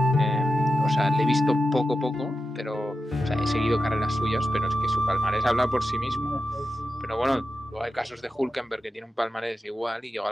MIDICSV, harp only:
0, 0, Header, 1, 2, 480
1, 0, Start_track
1, 0, Key_signature, -1, "minor"
1, 0, Tempo, 917431
1, 66, Time_signature, 3, 2, 24, 8
1, 550, Tempo, 1081081
1, 1030, Tempo, 1190476
1, 2470, Tempo, 1226994
1, 3703, End_track
2, 0, Start_track
2, 0, Title_t, "Harp"
2, 0, Program_c, 0, 46
2, 0, Note_on_c, 0, 48, 61
2, 0, Note_on_c, 0, 55, 46
2, 0, Note_on_c, 0, 57, 46
2, 0, Note_on_c, 0, 64, 46
2, 0, Note_on_c, 0, 67, 42
2, 69, Note_on_c, 0, 50, 52
2, 92, Note_off_c, 0, 48, 0
2, 93, Note_off_c, 0, 55, 0
2, 302, Note_off_c, 0, 57, 0
2, 304, Note_on_c, 0, 57, 36
2, 551, Note_on_c, 0, 62, 38
2, 935, Note_off_c, 0, 64, 0
2, 995, Note_off_c, 0, 67, 0
2, 1032, Note_on_c, 0, 65, 34
2, 1274, Note_on_c, 0, 69, 33
2, 1424, Note_on_c, 0, 38, 34
2, 1463, Note_on_c, 0, 45, 34
2, 1498, Note_off_c, 0, 57, 0
2, 1500, Note_on_c, 0, 57, 34
2, 1533, Note_off_c, 0, 50, 0
2, 1538, Note_off_c, 0, 65, 0
2, 1539, Note_on_c, 0, 65, 34
2, 1576, Note_on_c, 0, 74, 32
2, 1613, Note_on_c, 0, 76, 39
2, 1724, Note_off_c, 0, 62, 0
2, 2159, Note_off_c, 0, 69, 0
2, 3271, Note_off_c, 0, 38, 0
2, 3308, Note_off_c, 0, 45, 0
2, 3344, Note_off_c, 0, 57, 0
2, 3382, Note_off_c, 0, 65, 0
2, 3418, Note_off_c, 0, 74, 0
2, 3454, Note_off_c, 0, 76, 0
2, 3703, End_track
0, 0, End_of_file